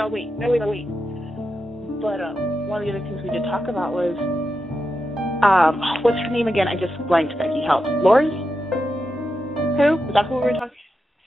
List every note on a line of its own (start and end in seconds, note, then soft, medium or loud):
0.00 0.34 D2 soft
0.00 0.87 A2 soft
0.00 0.19 A3 soft
0.00 0.67 D4 soft
0.00 1.36 D5 soft
0.00 2.40 D#5 medium
0.38 2.34 D2 soft
0.87 1.67 A2 soft
1.37 2.18 A3 soft
1.89 2.38 D4 soft
2.36 4.18 G1 soft
2.36 3.30 D5 medium
2.85 3.58 D2 soft
3.29 4.03 A#3 soft
3.29 4.20 D#5 medium
3.77 4.50 D4 soft
4.18 6.05 G1 soft
4.18 5.19 D5 medium
4.70 5.48 D2 soft
5.17 5.93 A#3 soft
5.17 6.09 G5 medium
5.65 6.10 D4 soft
6.06 7.81 G1 soft
6.06 7.41 F5 medium
6.54 7.25 G2 soft
6.99 7.70 C4 soft
7.40 8.13 D#4 soft
7.40 7.86 D#5 medium
7.84 9.55 G1 soft
7.84 8.73 D5 medium
8.30 9.00 G2 soft
8.72 9.42 C4 soft
8.72 9.58 C5 medium
9.16 9.59 D#4 soft
9.56 10.59 G1 medium
9.56 10.43 D5 medium
10.01 10.59 D2 soft
10.42 10.59 A#3 soft
10.42 10.59 D#5 medium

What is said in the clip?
I'll wait, no wait, I'll wait. But um, one of the other things we did talk about was, um, what's her name again? I just blanked. Becky, help. Lori? who? Is that who we were talking?